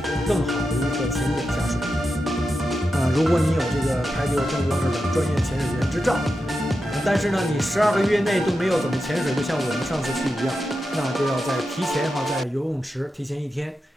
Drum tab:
HH |xxoxxxoxxxoxxxox|xxo-xxoxxxoxxxox|xxoxxxoxxxoxxxox|xxoxxxoxxxoxxxox|
SD |o---o---o---o---|o---o---o---o---|o---o---o---o---|o-o-o-o-o-o-o-o-|
BD |----------------|----------------|----------------|o---o---o---o---|

HH |xxoxxxoxxxoxxxox|xxoxxxoxxxoxxxox|xxoxxxo-xxoxxxox|
SD |o-o-o-o-o-o-o-o-|oooooooooooooooo|oooooooooooooooo|
BD |o---o---o---o---|o---o---o---o---|o-o-o---o---o---|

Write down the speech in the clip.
更好的一个潜点下水，啊，如果你有这个 PADI Open Water 的专业潜水员执照，啊，但是呢，你十二个月内都没有怎么潜水，就像我们上次去一样，那就要在提前哈，在游泳池提前一天，